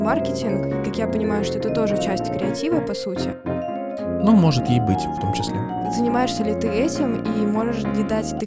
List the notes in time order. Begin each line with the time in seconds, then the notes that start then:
Already playing: F#2
0.05 E3 E5
0.12 G#3 A#3 C#4 E4
0.19 C3 C5
0.41 G#3 A#3 C#4 E4
0.48 C#2 C#3 C#5
0.71 G#3 A#3 C#4 F#4
0.93 F2 C3 C5
1.01 G#3 A#3 C#4 E4
1.09 A#2 A#4
1.24 A2 A4
1.30 A3 C4 D#4 F#4
1.38 C3 C5
1.60 A3 C4 D#4 F4
1.67 C2 D#3 D#5
1.83 D#3 D#5
1.90 A3 C4 D#4 F#4
1.98 F3 F5
2.12 A#1
2.19 A3 C4 D#4 A4
2.29 C#3 C#5
2.41 A#1 C#3 A#3 C#4 F4
2.58 A#4
2.71 A#1 C#3 A#3 C#4 F4
2.88 C5
3.16 F2 C3 C4 D#4 F4
3.46 F2 C3 C4 D#4 F4 D#5
3.62 F5
3.68 G#3 C4 C#4 F4
3.76 C#5
3.91 D#5
3.98 G#3 C4 C#4 G#4
4.05 F2
4.20 F5
4.28 G#3 C4 C#4 F4
4.50 D#2 F5
4.58 G#3 C4 C#4 F4
4.65 F#5
4.87 F#3 A#3 C#4 F4
4.95 G#5
5.17 F#3 A#3 C#4 F4
5.24 A#1 G#5
5.40 A#5
5.47 F#3 A#3 C#4 D#4
5.54 G#1
5.69 A#1 F#5
5.77 F#3 A#3 C#4 D#4
5.85 G#5
6.06 G#3 C4 C#4 F4
6.14 F5
6.36 G#3 C4 C#4 F4
6.43 F2 C#5
6.66 G#3 C4 C#4 F4
6.88 A#1
6.95 G#3 C4 C#4 F4
7.25 G#3 C4 C#4 F4
7.55 G#3 C4 C#4 F4
7.62 C#2
7.84 G#3 C4 C#4 F4
8.06 D#2
8.14 G#3 C4 C#4 F4
8.22 F5
8.37 F#5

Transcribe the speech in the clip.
маркетинг. Как я понимаю, что это тоже часть креатива, по сути. Ну, может ей быть в том числе. Занимаешься ли ты этим и можешь ли дать ты